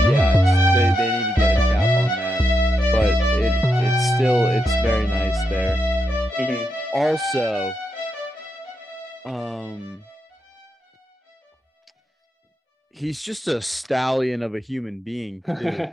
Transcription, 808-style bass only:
0.04 0.20 D3 loud
0.19 0.34 B1 loud
0.34 0.94 F#2 loud
1.37 1.57 B1 loud
1.58 1.80 B1 loud
1.78 2.08 B2 loud
2.40 2.99 B1 loud
3.02 3.61 B1 loud
3.63 4.62 B2 loud
4.66 4.86 B1 loud
4.86 5.29 B1 loud
5.28 5.50 A1 loud
5.48 5.68 B1 loud
5.69 6.28 B1 loud

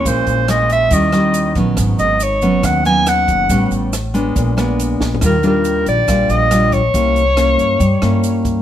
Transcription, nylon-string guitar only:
0.00 0.45 G#3 medium
0.00 0.45 C#4 medium
0.00 0.46 E4 medium
0.06 0.90 A#2 medium
0.49 0.90 G#3 medium
0.49 0.90 C#4 medium
0.49 0.90 E4 medium
0.91 1.75 D#3 medium
0.91 1.10 G3 medium
0.91 1.10 C#4 medium
0.91 1.10 E4 medium
1.13 1.52 G3 medium
1.13 1.53 C#4 medium
1.13 1.53 E4 medium
1.56 2.17 F#3 medium
1.56 2.18 B3 medium
1.56 2.18 C#4 medium
1.78 2.62 G#2 medium
2.42 2.82 F#3 medium
2.42 2.82 B3 medium
2.42 2.82 C#4 medium
2.63 3.47 D#3 medium
2.85 3.46 F#3 medium
2.85 3.46 B3 medium
2.85 3.47 C#4 medium
3.50 4.34 A2 medium
3.50 3.93 G3 soft
3.50 3.93 B3 medium
3.50 3.93 C#4 medium
4.14 4.54 G#3 medium
4.14 4.54 B3 medium
4.14 4.54 D4 medium
4.36 5.20 A#2 medium
4.57 5.18 G#3 medium
4.57 5.18 B3 medium
4.57 5.18 D4 medium
5.22 6.06 D#3 soft
5.22 5.35 G3 soft
5.22 5.35 D4 soft
5.22 5.35 F4 medium
5.43 6.04 G3 medium
5.43 6.05 D4 medium
5.43 6.05 F4 medium
6.08 6.92 A#2 medium
6.08 6.48 G3 medium
6.08 6.48 D4 medium
6.08 6.48 F4 medium
6.51 6.80 G3 medium
6.51 6.80 D4 medium
6.51 6.80 F4 medium
6.94 7.78 C3 soft
6.94 7.22 A#3 soft
6.94 7.22 C#4 soft
6.94 7.22 E4 medium
7.36 7.80 A#3 medium
7.36 7.80 C#4 medium
7.36 7.80 E4 medium
7.79 8.62 G3 medium
8.02 8.62 A#3 medium
8.02 8.62 C#4 medium
8.02 8.62 E4 medium

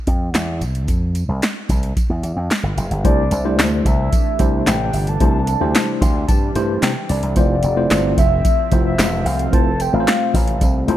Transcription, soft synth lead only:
3.05 3.55 D5 loud
3.86 4.63 E5 loud
4.68 5.10 G5 medium
5.09 5.89 A5 loud
7.38 8.15 D5 medium
8.19 8.82 E5 loud
8.86 9.28 E5 loud
9.27 9.55 F5 loud
9.54 9.83 A5 loud
9.81 9.96 G5 loud
9.94 10.96 F5 medium

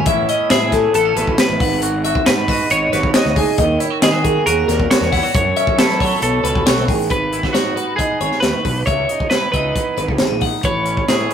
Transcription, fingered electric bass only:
0.06 0.23 A1 loud
0.50 0.84 A2 medium
0.94 1.11 A1 medium
1.16 1.33 A1 loud
1.49 1.58 A1 medium
1.61 2.12 G#1 loud
2.27 2.61 G#2 loud
2.71 2.88 G#1 medium
2.93 3.10 G#1 loud
3.25 3.42 D2 medium
3.59 3.76 D#2 loud
4.02 4.36 D#3 loud
4.46 4.63 D#2 medium
4.68 4.85 D#2 loud
5.01 5.18 E2 loud
5.34 5.51 F#2 loud
5.78 6.12 F#3 medium
6.22 6.39 B1 medium
6.43 6.64 C#2 medium
6.66 6.86 B1 medium
6.88 7.08 A1 medium
7.11 7.45 G#1 medium
7.54 7.72 G#2 medium
8.20 8.29 G#1 medium
8.43 8.51 D#2 medium
8.65 8.82 B1 medium
8.87 9.04 C#2 medium
9.53 9.71 C#2 medium
9.97 10.06 G#1 medium
10.09 10.17 C#2 medium
10.19 10.28 G#1 medium
10.30 10.48 A#1 medium
10.64 10.98 A1 medium
11.08 11.25 A2 medium

